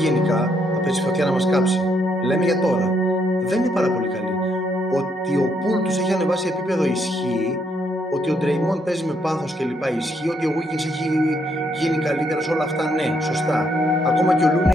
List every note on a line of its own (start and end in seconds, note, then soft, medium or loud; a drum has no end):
0.00 0.43 D#3 medium
0.00 8.76 F#3 medium
0.42 0.90 E3 medium
8.28 8.79 E3 medium
8.76 14.73 F#3 medium
8.76 9.77 F#3 medium
8.76 14.73 D#4 medium
8.76 14.73 F#5 medium
9.75 10.24 D#3 medium
9.75 14.73 A#4 medium
10.25 10.76 D#3 medium
10.74 11.72 C#3 medium
11.35 14.73 D#5 medium
11.72 12.39 C#3 medium
12.24 14.73 F#5 medium
12.70 13.70 D#3 medium
13.68 14.68 E3 medium
14.66 14.73 D#3 loud
14.66 impact medium